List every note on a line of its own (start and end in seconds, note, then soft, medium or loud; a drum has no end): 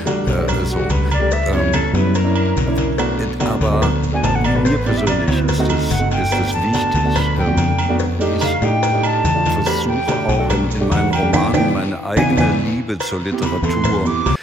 0.00 0.21 E2 medium
0.05 0.28 G3 medium
0.05 0.28 A3 medium
0.05 0.28 D4 medium
0.05 0.29 F#4 loud
0.05 cowbell medium
0.05 high conga loud
0.05 low agogo medium
0.05 short guiro medium
0.05 maracas medium
0.27 0.86 B1 loud
0.27 cowbell medium
0.27 short guiro medium
0.27 maracas soft
0.37 0.67 G3 medium
0.37 0.67 A3 medium
0.37 0.67 D4 medium
0.37 0.67 F#4 medium
0.48 cowbell loud
0.48 high conga soft
0.48 low conga medium
0.48 low agogo loud
0.48 long guiro medium
0.48 claves medium
0.48 maracas medium
0.70 0.93 F#4 medium
0.70 high conga soft
0.79 1.08 G3 medium
0.79 1.08 A3 medium
0.79 1.09 D4 medium
0.79 1.09 F#4 medium
0.90 1.88 C#2 medium
0.90 1.12 B4 medium
0.90 cowbell medium
0.90 high conga medium
0.90 low agogo medium
0.90 short guiro medium
0.90 maracas medium
1.11 1.35 D5 medium
1.11 high conga medium
1.11 low agogo loud
1.11 short guiro medium
1.11 claves medium
1.11 maracas soft
1.20 1.31 G3 medium
1.20 1.31 A3 medium
1.20 1.32 D4 medium
1.20 1.32 G4 medium
1.31 1.53 E5 loud
1.31 cowbell medium
1.31 long guiro medium
1.31 maracas medium
1.51 1.81 G3 medium
1.51 1.81 B3 medium
1.51 1.81 C#4 medium
1.51 1.82 E4 medium
1.51 1.77 C#5 medium
1.51 high conga soft
1.51 low agogo medium
1.73 1.95 A4 medium
1.73 cowbell medium
1.73 high conga loud
1.73 low agogo loud
1.73 short guiro medium
1.73 claves medium
1.73 maracas medium
1.93 2.52 F#2 loud
1.93 2.14 G3 medium
1.93 2.15 B3 medium
1.93 2.15 C#4 medium
1.93 2.15 E4 medium
1.93 2.17 B4 medium
1.93 cowbell medium
1.93 short guiro medium
1.93 maracas soft
2.15 2.99 A#4 medium
2.15 cowbell loud
2.15 high conga soft
2.15 low agogo medium
2.15 long guiro medium
2.15 maracas medium
2.24 2.54 A#3 medium
2.24 2.54 C#4 medium
2.24 2.54 D4 medium
2.24 2.55 E4 medium
2.36 high conga soft
2.36 low agogo loud
2.36 claves medium
2.57 3.55 B1 medium
2.57 cowbell medium
2.57 high conga medium
2.57 short guiro medium
2.57 maracas medium
2.66 2.88 A#3 medium
2.66 2.89 C#4 medium
2.66 2.89 D4 medium
2.66 2.89 E4 medium
2.78 cowbell medium
2.78 high conga medium
2.78 low agogo medium
2.78 short guiro medium
2.78 maracas soft
2.98 3.27 A3 medium
2.98 3.28 B3 medium
2.98 3.28 D4 medium
2.98 3.28 F#4 loud
2.98 cowbell loud
2.98 high conga soft
2.98 low agogo loud
2.98 long guiro medium
2.98 claves medium
2.98 maracas medium
3.20 high conga soft
3.39 3.62 A3 medium
3.39 3.62 B3 medium
3.39 3.62 D4 medium
3.39 3.63 F#4 loud
3.39 cowbell medium
3.39 high conga loud
3.39 low agogo medium
3.39 short guiro medium
3.39 maracas medium
3.61 4.20 D2 loud
3.61 cowbell medium
3.61 high conga soft
3.61 short guiro medium
3.61 maracas soft
3.71 4.01 A3 medium
3.71 4.01 B3 medium
3.71 4.01 D4 medium
3.71 4.01 F#4 medium
3.81 cowbell loud
3.81 high conga soft
3.81 low conga medium
3.81 low agogo loud
3.81 long guiro medium
3.81 claves medium
3.81 maracas medium
4.03 high conga soft
4.03 low conga medium
4.03 maracas medium
4.12 4.42 A3 medium
4.12 4.42 B3 medium
4.12 4.43 D4 medium
4.12 4.43 F#4 medium
4.12 4.25 G#5 medium
4.23 5.22 A1 medium
4.23 4.37 A5 loud
4.23 cowbell medium
4.23 high conga medium
4.23 low timbale medium
4.23 low agogo medium
4.23 short guiro medium
4.23 maracas medium
4.35 4.47 F#5 medium
4.44 4.57 D5 medium
4.44 high conga medium
4.44 low agogo loud
4.44 short guiro medium
4.44 claves medium
4.44 maracas soft
4.54 4.65 A3 medium
4.54 4.65 B3 medium
4.54 4.66 D4 medium
4.54 4.66 F#4 medium
4.54 4.67 B4 medium
4.65 4.78 C5 medium
4.65 cowbell loud
4.65 high conga soft
4.65 long guiro medium
4.65 maracas medium
4.76 4.88 B4 medium
4.85 5.15 B3 medium
4.85 5.16 C4 medium
4.85 5.16 E4 medium
4.85 5.16 G4 medium
4.85 4.99 D5 medium
4.85 high conga soft
4.85 low agogo medium
4.97 5.07 E5 medium
5.07 5.46 D5 medium
5.07 cowbell medium
5.07 high conga medium
5.07 low agogo loud
5.07 short guiro medium
5.07 claves medium
5.07 maracas medium
5.27 5.87 D2 loud
5.27 5.49 B3 medium
5.27 5.49 C4 medium
5.27 5.49 E4 medium
5.27 5.50 F#4 medium
5.27 cowbell medium
5.27 short guiro medium
5.27 maracas soft
5.48 cowbell loud
5.48 high conga soft
5.48 low agogo medium
5.48 long guiro medium
5.48 maracas medium
5.58 5.88 A3 medium
5.58 5.88 C4 medium
5.58 5.89 D#4 medium
5.58 5.89 F#4 loud
5.69 high conga soft
5.69 low agogo loud
5.69 claves medium
5.69 maracas medium
5.90 6.89 G1 medium
5.90 6.11 F#5 medium
5.90 cowbell medium
5.90 high conga medium
5.90 short guiro medium
5.90 maracas medium
5.99 6.22 A3 medium
5.99 6.22 C4 medium
5.99 6.23 D#4 medium
5.99 6.23 F#4 medium
6.11 6.51 G5 medium
6.11 cowbell medium
6.11 low agogo medium
6.11 short guiro medium
6.11 maracas soft
6.30 6.61 A3 medium
6.30 6.61 B3 medium
6.30 6.62 D4 medium
6.30 6.62 F#4 medium
6.30 cowbell loud
6.30 high conga soft
6.30 low agogo loud
6.30 long guiro medium
6.30 claves medium
6.30 maracas medium
6.52 7.19 A5 medium
6.52 high conga soft
6.52 maracas medium
6.72 6.95 A3 medium
6.72 6.95 B3 medium
6.72 6.96 D4 medium
6.72 6.96 F#4 medium
6.72 cowbell medium
6.72 high conga medium
6.72 low agogo medium
6.72 short guiro medium
6.72 maracas medium
6.94 7.53 D2 medium
6.94 cowbell medium
6.94 short guiro medium
6.94 maracas soft
7.04 7.34 A3 medium
7.04 7.34 B3 medium
7.04 7.35 D4 medium
7.04 7.35 F#4 medium
7.16 7.38 B5 loud
7.16 cowbell loud
7.16 high conga soft
7.16 low conga medium
7.16 low agogo loud
7.16 long guiro medium
7.16 claves medium
7.16 maracas medium
7.38 7.96 G5 medium
7.38 high conga soft
7.38 low conga medium
7.46 7.76 A3 medium
7.46 7.76 B3 medium
7.46 7.77 D4 medium
7.46 7.77 F#4 medium
7.57 8.56 F2 medium
7.57 cowbell medium
7.57 high conga medium
7.57 low agogo medium
7.57 short guiro medium
7.57 maracas medium
7.79 low agogo loud
7.79 short guiro medium
7.79 claves medium
7.79 maracas soft
7.88 7.99 A3 medium
7.88 7.99 B3 medium
7.88 8.00 D4 medium
7.88 8.00 F#4 medium
7.99 cowbell loud
7.99 high conga soft
7.99 long guiro medium
7.99 maracas medium
8.19 8.49 A3 medium
8.19 8.49 D4 medium
8.19 8.50 D#4 medium
8.19 8.50 G4 loud
8.19 high conga soft
8.19 low agogo medium
8.19 maracas medium
8.41 8.66 F5 medium
8.41 cowbell medium
8.41 high conga loud
8.41 low agogo loud
8.41 short guiro medium
8.41 claves medium
8.41 maracas medium
8.61 9.21 A2 loud
8.61 8.84 A3 medium
8.61 8.84 D4 medium
8.61 8.85 D#4 medium
8.61 8.85 G4 loud
8.61 9.08 G5 medium
8.61 cowbell medium
8.61 short guiro medium
8.61 maracas soft
8.83 cowbell loud
8.83 high conga soft
8.83 low agogo medium
8.83 long guiro medium
8.83 maracas medium
8.92 9.22 A3 medium
8.92 9.23 D4 medium
8.92 9.23 D#4 medium
8.92 9.23 G4 medium
9.03 9.69 A5 loud
9.03 high conga soft
9.03 low agogo loud
9.03 claves medium
9.03 maracas medium
9.24 10.23 E2 medium
9.24 cowbell medium
9.24 high conga medium
9.24 short guiro medium
9.24 maracas medium
9.34 9.57 A3 medium
9.34 9.57 D4 medium
9.34 9.57 D#4 medium
9.34 9.58 F4 medium
9.45 cowbell medium
9.45 high conga medium
9.45 low agogo medium
9.45 short guiro medium
9.45 maracas soft
9.65 9.95 A3 medium
9.65 9.96 D4 medium
9.65 9.96 F#4 medium
9.65 9.96 G4 medium
9.65 9.88 B5 loud
9.65 cowbell loud
9.65 high conga soft
9.65 low agogo loud
9.65 long guiro medium
9.65 claves medium
9.65 maracas medium
9.88 10.47 G5 medium
9.88 high conga soft
10.07 10.30 A3 medium
10.07 10.30 D4 medium
10.07 10.31 F#4 medium
10.07 10.31 G4 medium
10.07 cowbell medium
10.07 high conga loud
10.07 low agogo medium
10.07 short guiro medium
10.07 maracas medium
10.28 10.88 B1 loud
10.28 cowbell medium
10.28 short guiro medium
10.28 maracas soft
10.38 10.68 A3 medium
10.38 10.69 D4 medium
10.38 10.69 F#4 medium
10.38 10.69 A4 loud
10.50 cowbell loud
10.50 high conga soft
10.50 low conga medium
10.50 low agogo loud
10.50 long guiro medium
10.50 claves medium
10.50 maracas medium
10.71 high conga soft
10.71 maracas medium
10.80 11.10 A3 medium
10.80 11.10 D4 medium
10.80 11.10 F#4 medium
10.80 11.11 G4 medium
10.91 11.31 E2 loud
10.91 11.12 F#5 medium
10.91 cowbell medium
10.91 high conga medium
10.91 low agogo medium
10.91 short guiro medium
10.91 maracas medium
11.12 11.33 G5 medium
11.12 low agogo loud
11.12 short guiro medium
11.12 claves medium
11.12 maracas soft
11.22 11.33 A3 medium
11.22 11.31 D4 medium
11.22 11.34 F#4 medium
11.22 11.34 G4 medium
11.33 11.49 E2 loud
11.33 11.47 B3 loud
11.33 11.47 D4 loud
11.33 11.47 E4 loud
11.33 11.48 G5 loud
11.33 cowbell loud
11.33 high conga loud
11.33 high timbale loud
11.33 long guiro loud
11.33 claves loud
11.33 maracas loud
11.53 11.69 E2 loud
11.53 11.68 B3 medium
11.53 11.68 D4 loud
11.53 11.68 E4 loud
11.53 11.69 G5 loud
11.53 cowbell loud
11.53 high conga loud
11.53 high timbale loud
11.53 claves loud
11.53 maracas loud
12.16 12.32 E2 loud
12.16 12.31 B3 loud
12.16 12.31 D4 loud
12.16 12.31 E4 loud
12.16 12.31 G#5 loud
12.16 cowbell loud
12.16 high conga loud
12.16 high timbale loud
12.16 long guiro loud
12.16 claves loud
12.16 maracas loud
12.37 12.53 E2 loud
12.37 12.51 B3 loud
12.37 12.51 D4 loud
12.37 12.52 E4 loud
12.37 12.52 G#5 loud
12.37 cowbell loud
12.37 high conga loud
12.37 high timbale loud
12.37 long guiro loud
12.37 claves loud
12.37 maracas loud
13.00 cowbell loud
13.00 high conga soft
13.00 low agogo loud
13.00 long guiro medium
13.00 claves medium
13.00 maracas medium
13.21 high conga soft
13.31 13.54 B3 medium
13.31 13.54 C4 medium
13.31 13.54 E4 medium
13.31 13.55 G4 medium
13.42 13.63 B5 medium
13.42 cowbell medium
13.42 high conga medium
13.42 low agogo medium
13.42 short guiro medium
13.42 maracas medium
13.62 14.22 E2 medium
13.62 13.92 B3 medium
13.62 13.93 C4 medium
13.62 13.93 E4 medium
13.62 13.93 A4 medium
13.62 14.08 C6 loud
13.62 cowbell medium
13.62 short guiro medium
13.62 maracas soft
13.84 cowbell loud
13.84 high conga soft
13.84 low conga medium
13.84 low agogo loud
13.84 long guiro medium
13.84 claves medium
13.84 maracas medium
14.04 14.27 B3 medium
14.04 14.27 C4 medium
14.04 14.28 E4 medium
14.04 14.28 G4 medium
14.04 14.36 D6 loud
14.04 high conga soft
14.04 maracas medium
14.26 14.36 C2 medium
14.26 cowbell medium
14.26 high conga medium
14.26 low timbale medium
14.26 low agogo medium
14.26 short guiro medium
14.26 maracas medium